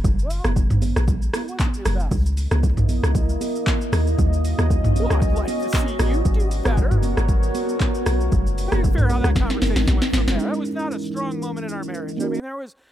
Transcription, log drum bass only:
X:1
M:4/4
L:1/16
Q:"Swing 16ths" 1/4=116
K:C#dor
V:1 name="Log drum bass" clef=bass
F,,,3 F,,,2 G,,,2 A,,,3 z4 F,,,2 | C,,3 C,,2 A,,,2 C,,3 z4 D,,2 | D,,3 D,,2 A,,,2 C,,3 z4 =A,,,2 | G,,,3 G,,,2 F,,,2 G,,,3 z4 B,,,2 |
F,,,3 F,,,2 A,,,2 C,, F,,, z F,,, G,,, A,,, z G,,, F,,, | z16 |]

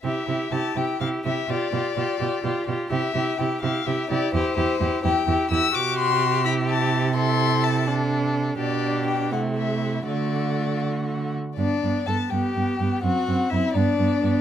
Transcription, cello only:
X:1
M:6/8
L:1/8
Q:3/8=84
K:C
V:1 name="Cello" clef=bass
C, C, C, C, C, C, | B,, B,, B,, B,, B,, B,, | C, C, C, C, C, C, | E,, E,, E,, E,, E,, E,, |
[K:G] C,6- | C,6 | B,,3 C,3 | D,4- D, z |
G,, G,, G,, G,, G,, G,, | F,, F,, F,, G,, G,, G,, |]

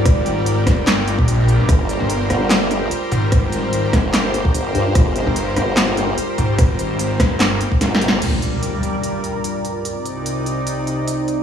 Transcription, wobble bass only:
X:1
M:4/4
L:1/8
Q:"Swing 16ths" 1/4=147
K:Gphr
V:1 name="Wobble bass" clef=bass
z8 | G,,, z2 G,,,3 z2 | z3 G,,,3 G,,, G,, | G,,, z2 G,,,3 z2 |
z6 G,,,2 | z8 | z8 |]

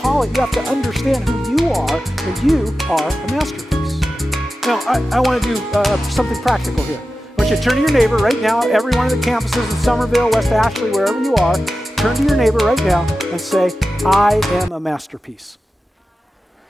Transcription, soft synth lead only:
X:1
M:4/4
L:1/16
Q:"Swing 16ths" 1/4=98
K:G#dor
V:1 name="Soft synth lead"
z16 | z16 | z16 | d z c d z B A z B z2 G z4 |
d z2 c2 z B2 z2 d z3 d z | d z c d z c B z c z2 G z4 |]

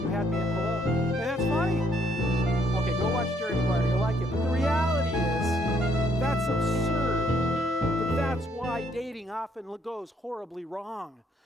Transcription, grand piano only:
X:1
M:4/4
L:1/8
Q:1/4=112
K:Am
V:1 name="Grand piano"
[A,,,A,,E,A,CG]3 [E,,,E,,E,A,CG] z [A,,,A,,E,A,CG]3 | [B,,,B,,F,B,DA]3 [F,,,F,,F,B,DA] z [B,,,B,,F,B,DA]3 | [E,,E,A,B,A]3 [B,,,B,,E,A,B,A] [E,,E,^G,B,^G] [B,,,B,,E,G,B,G]3 | [A,,,A,,E,A,CA]3 [E,,,E,,E,B,CA] z [A,,,A,,E,B,CA] [E,,E,B,D^G] z |
[A,,,CAB] z6 z |]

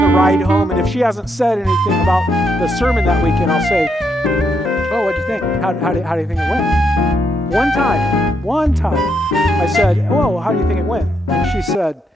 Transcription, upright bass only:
X:1
M:3/4
L:1/8
Q:"Swing" 1/4=153
K:Fphr
V:1 name="Upright bass" clef=bass
F,,2 (3=G,, F,, E,, =A,,2 | [K:Bbmix] B,,2 G,,2 F,,2 | B,,,2 C,,2 A,,, z | B,,, z C,,2 D,, z |
E,,2 (3F,, E,, B,,, B,,2 | A,,2 (3F,, E,, C,, D,,2 | C,,2 B,,,2 A,,,2 | C,,2 E,,2 =E,, z |
F,,2 A,,2 B,,2 | [K:Abmix] E,,2 F,,2 F,,, z |]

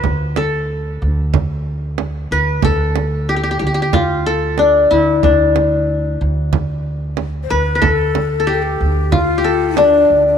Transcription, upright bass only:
X:1
M:4/4
L:1/8
Q:1/4=92
K:none
V:1 name="Upright bass" clef=bass
D,,3 D,,4 D,, | D,,3 D,,4 D,, | D,,3 D,,4 D,, | D,,3 D,,4 D,, |]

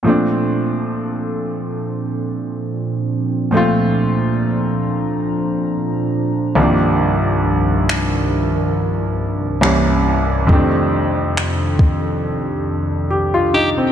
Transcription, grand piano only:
X:1
M:4/4
L:1/16
Q:"Swing 16ths" 1/4=69
K:Bb
V:1 name="Grand piano"
z16 | z16 | z16 | z12 G F E C |]
V:2 name="Grand piano" clef=bass
[B,,F,A,CD]16 | [B,,F,A,CF]12- [B,,F,A,CF]2 [C,,E,F,G,B,D]2- | [C,,E,F,G,B,D]12 [C,,=E,G,B,_D]4 | [F,,E,G,A,CD]16 |]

